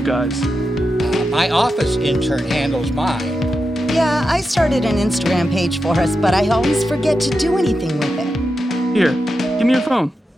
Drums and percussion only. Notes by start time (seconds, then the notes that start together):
0.31 snare, ride
0.43 kick, ride
0.77 kick
1.00 kick, snare, ride
1.13 snare, hi-hat pedal, ride
1.69 ride
1.80 kick, ride
2.15 kick
2.38 ride
2.51 snare, hi-hat pedal, ride
2.84 kick
3.07 snare, ride
3.20 ride
3.42 kick
3.53 kick
3.76 snare, ride
3.89 snare, hi-hat pedal, ride
4.23 kick
4.45 ride
4.57 kick, ride
4.91 kick
5.14 ride
5.26 snare, hi-hat pedal, ride
5.82 snare, ride
5.94 kick, ride
6.29 kick
6.51 kick, snare, ride
6.63 snare, hi-hat pedal, ride
7.20 ride
7.32 kick, ride
7.66 kick
7.89 ride
8.02 snare, hi-hat pedal, ride
8.24 snare
8.35 kick
8.57 snare, ride
8.71 snare, ride
9.06 snare
9.27 snare, ride
9.39 snare, hi-hat pedal, ride
9.74 snare